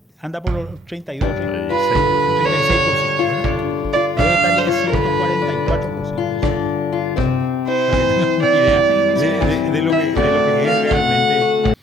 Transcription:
0.47 kick
1.21 steel-string acoustic guitar G2 D4, kick
1.70 steel-string acoustic guitar F4, fiddle B4
1.95 steel-string acoustic guitar D3, kick
2.44 steel-string acoustic guitar D4, fiddle C#5
2.68 steel-string acoustic guitar G2, kick
3.19 steel-string acoustic guitar F4
3.44 steel-string acoustic guitar D3 D4, kick
3.93 steel-string acoustic guitar F4, fiddle D5
4.17 steel-string acoustic guitar G2 D4, fiddle F5, kick
4.58 fiddle C5
4.67 steel-string acoustic guitar F4, fiddle C#5
4.89 steel-string acoustic guitar D3, fiddle A#4
4.93 fiddle B4, kick
5.42 steel-string acoustic guitar D4
5.66 steel-string acoustic guitar G2, kick
6.18 steel-string acoustic guitar F4
6.42 steel-string acoustic guitar D3 D4, kick
6.92 steel-string acoustic guitar F4
7.16 steel-string acoustic guitar C3 C4, kick
7.67 steel-string acoustic guitar E4, fiddle C5
7.91 steel-string acoustic guitar E3, kick
8.42 steel-string acoustic guitar C4, fiddle D5
8.66 steel-string acoustic guitar G2, kick
9.16 steel-string acoustic guitar E4
9.40 steel-string acoustic guitar E3 C4, kick
9.90 steel-string acoustic guitar E4, fiddle E5
10.15 steel-string acoustic guitar D3 A3 C4 F#4, fiddle D5, kick
10.66 steel-string acoustic guitar F#4, fiddle F5
10.87 steel-string acoustic guitar A3, fiddle F5
10.91 fiddle F#5, kick
11.41 steel-string acoustic guitar F#4
11.64 steel-string acoustic guitar A2, kick

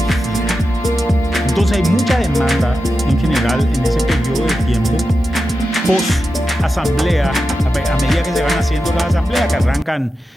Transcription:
Already playing: 808-style bass A1, string section D3 F3 A#3 D4 F4
0.09 kalimba A3, kick, clap, high conga, shaker
0.24 closed hi-hat, shaker
0.35 kalimba A#3, muted conga, shaker
0.49 clap, closed hi-hat, low conga, shaker
0.59 kalimba A#3, kick, muted conga, shaker
0.74 shaker
0.84 808-style bass C2, kalimba A#4, muted conga, high conga, shaker
0.98 closed hi-hat, shaker
1.09 808-style bass D2, kalimba A3, kick, muted conga, shaker
1.24 shaker
1.34 kalimba F4, clap, high conga, shaker
1.49 closed hi-hat, muted conga, shaker
1.59 808-style bass D2, kalimba A3, kick, high conga, shaker
1.74 closed hi-hat, muted conga, shaker
1.84 808-style bass G2, kalimba A#3, low conga, shaker
1.99 closed hi-hat, muted conga, shaker
2.09 808-style bass D2, kalimba A#3, string section C4, kick, clap, mid tom, high conga, shaker
2.24 closed hi-hat, shaker
2.34 kalimba A#4, muted conga, shaker
2.49 clap, closed hi-hat, shaker
2.59 kalimba A3, kick, muted conga, shaker
2.75 shaker
2.84 808-style bass C2, kalimba F4, muted conga, high conga, shaker
2.99 closed hi-hat, shaker
3.09 kalimba A3, kick, mid tom, muted conga, high conga, shaker
3.24 low conga, shaker
3.34 kalimba A#3, clap, high conga, shaker
3.49 closed hi-hat, muted conga, high conga, shaker
3.59 kalimba A#3, kick, shaker
3.74 closed hi-hat, muted conga, shaker
3.84 808-style bass A1, kalimba A#4, shaker
3.99 closed hi-hat, muted conga, shaker
4.09 kalimba A3, kick, clap, high conga, shaker
4.24 closed hi-hat, shaker
4.34 kalimba F4, muted conga, shaker
4.49 clap, closed hi-hat, low conga, shaker
4.59 kalimba A3, kick, muted conga, shaker
4.74 closed hi-hat, shaker
4.84 808-style bass C2, kalimba A#3, mid tom, muted conga, high conga, shaker
4.99 closed hi-hat, shaker
5.09 808-style bass D2, kalimba A#3, kick, reverse cymbal, muted conga, shaker
5.24 closed hi-hat, shaker
5.34 kalimba A3, clap, high conga, shaker
5.49 kalimba A#3, kick, closed hi-hat, muted conga, shaker
5.59 kalimba A3, high conga, shaker
5.74 clap, closed hi-hat, muted conga, shaker
5.84 kalimba E4, low conga, shaker
5.99 closed hi-hat, muted conga, shaker
6.09 808-style bass D2, string section A2 D3 F3 D4 F4, kalimba D4, kick, clap, mid tom, high conga, shaker
6.24 closed hi-hat, shaker
6.34 kalimba D5, muted conga, shaker
6.49 clap, closed hi-hat, shaker
6.60 kalimba C4, kick, muted conga, shaker
6.75 shaker
6.84 808-style bass C2, kalimba A4, muted conga, djembe tone, high conga, shaker
6.99 closed hi-hat, djembe slap, shaker
7.09 kalimba C4, kick, mid tom, muted conga, high conga, shaker
7.24 low conga, shaker
7.34 kalimba D4, clap, high conga, shaker
7.49 closed hi-hat, djembe slap, muted conga, high conga, shaker
7.60 kalimba D4, kick, shaker
7.74 closed hi-hat, muted conga, djembe tone, shaker
7.85 808-style bass A1, kalimba D5, shaker
7.99 closed hi-hat, muted conga, shaker
8.10 kalimba C4, kick, clap, high conga, shaker
8.24 closed hi-hat, shaker
8.35 kalimba A4, muted conga, shaker
8.49 clap, closed hi-hat, low conga, shaker
8.59 kalimba C4, kick, muted conga, shaker
8.75 shaker
8.84 808-style bass C2, kalimba D4, muted conga, high conga, djembe tone, shaker
8.99 closed hi-hat, djembe slap, shaker
9.09 808-style bass D2, kalimba D4, kick, muted conga, djembe tone, shaker
9.25 shaker
9.35 kalimba D5, clap, djembe slap, high conga, shaker
9.50 closed hi-hat, muted conga, djembe tone, shaker
9.60 808-style bass D2, kalimba C4, kick, high conga, shaker
9.74 closed hi-hat, muted conga, shaker

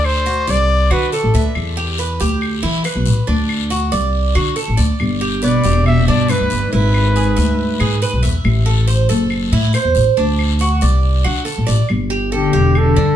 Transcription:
Already playing: upright bass D2, cuban tres D4
0.04 trumpet C5, claves
0.26 cuban tres F#4, short guiro
0.47 upright bass C2, cuban tres D5, trumpet D5, short guiro
0.70 long guiro
0.90 upright bass D3, cuban tres F#4, trumpet B4, claves
1.12 trumpet A4, cuban tres A4, short guiro
1.23 upright bass A1
1.34 upright bass D2, cuban tres E5, short guiro
1.55 upright bass E2, long guiro, claves
1.77 cuban tres G4
1.98 cuban tres B4, short guiro
2.20 upright bass D2, cuban tres G4, short guiro
2.41 long guiro, claves
2.63 upright bass E3, cuban tres E4
2.84 cuban tres B4, short guiro, claves
2.95 upright bass B1
3.05 upright bass A1, short guiro
3.27 upright bass D2, cuban tres D4, long guiro
3.49 claves
3.70 cuban tres F#4, short guiro
3.92 upright bass C2, cuban tres D5, short guiro
4.13 long guiro
4.35 upright bass D3, cuban tres F#4, claves
4.56 cuban tres A4, short guiro
4.68 upright bass A1
4.77 upright bass D2, cuban tres D5, short guiro
4.99 upright bass G1, long guiro, claves
5.21 cuban tres G4
5.42 cello B2, cuban tres B4, trumpet D5, short guiro
5.64 upright bass E1, cuban tres G4, short guiro
5.86 cello B2, trumpet E5, long guiro, claves
6.08 upright bass G2, cello B2, cuban tres D4, trumpet D5
6.28 cello G2, cuban tres B4, trumpet B4, short guiro, claves
6.40 upright bass D2
6.50 upright bass G1, short guiro
6.72 upright bass G#1, cello G#2, cuban tres E4, trumpet B4, long guiro
6.94 claves
7.16 cuban tres G#4, short guiro
7.36 upright bass D2, cuban tres E5, short guiro
7.59 long guiro
7.80 upright bass G#2, cuban tres G#4, claves
8.02 cuban tres B4, short guiro
8.13 upright bass B1
8.23 upright bass E2, cuban tres E5, short guiro
8.44 upright bass A1, long guiro, claves
8.66 cuban tres A4
8.87 cuban tres C5, short guiro
9.09 upright bass F#1, cuban tres A4, short guiro
9.30 long guiro, claves
9.52 upright bass A2, cuban tres E4
9.73 cuban tres C5, short guiro, claves
9.85 upright bass E2
9.95 upright bass A1, short guiro
10.17 upright bass D2, cuban tres D4, long guiro
10.39 claves
10.59 cuban tres F#4, short guiro
10.81 upright bass C2, cuban tres D5, short guiro
11.03 long guiro
11.24 upright bass D3, cuban tres F#4, claves
11.45 cuban tres A4, short guiro
11.57 upright bass A1
11.67 upright bass A1, cuban tres D5, short guiro
11.89 upright bass G1, claves
12.10 cuban tres G4
12.32 cello D3, trumpet G4, cuban tres A4
12.53 upright bass E1, cuban tres G4
12.75 cello D3, trumpet A4, claves
12.96 upright bass G2, cuban tres D4

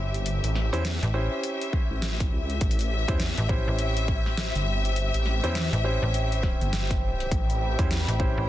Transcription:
Already playing: detuned saw bass G1, grand piano C#4 E4 G4 C5, string section G4 E5, analog synth pad C5 G5
0.14 closed hi-hat
0.26 closed hi-hat
0.43 detuned saw bass A1, closed hi-hat
0.55 snare
0.73 detuned saw bass E2, grand piano C#4 E4 G4 C5, closed hi-hat
0.85 snare, closed hi-hat
1.03 fm bass A1, closed hi-hat
1.14 grand piano C#4 E4 G4 C5
1.43 closed hi-hat
1.61 closed hi-hat
1.73 kick
1.91 detuned saw bass A1
2.02 snare, closed hi-hat
2.20 kick, closed hi-hat
2.32 detuned saw bass C#2
2.50 closed hi-hat
2.61 detuned saw bass A1, kick, closed hi-hat
2.71 closed hi-hat
2.79 closed hi-hat
2.81 closed hi-hat
3.08 detuned saw bass E2, grand piano C#4 E4 G4 C5, kick, closed hi-hat
3.20 snare, closed hi-hat
3.38 fm bass A1, closed hi-hat
3.49 grand piano C#4 E4 G4 C5, kick
3.68 fm bass A1
3.79 closed hi-hat
3.97 closed hi-hat
4.08 kick
4.26 snare
4.37 snare, closed hi-hat
4.55 detuned saw bass G1, closed hi-hat
4.85 closed hi-hat
4.96 closed hi-hat
5.14 detuned saw bass A1, closed hi-hat
5.26 snare
5.43 detuned saw bass E2, grand piano C#4 E4 G4 C5, closed hi-hat
5.55 snare, closed hi-hat
5.73 fm bass A1, closed hi-hat
5.84 grand piano C#4 E4 G4 C5
6.02 fm bass A1
6.14 closed hi-hat
6.32 closed hi-hat
6.43 kick, snare
6.61 detuned saw bass G1, closed hi-hat
6.73 snare, closed hi-hat
6.91 kick, closed hi-hat
7.20 closed hi-hat
7.31 detuned saw bass A1, analog synth pad B5, kick, closed hi-hat
7.50 closed hi-hat
7.79 detuned saw bass E2, grand piano C#4 E4 G4 C5, kick, closed hi-hat
7.91 snare, closed hi-hat
8.08 fm bass A1, closed hi-hat
8.19 grand piano C#4 E4 G4 C5, kick
8.37 fm bass A1, string section G5

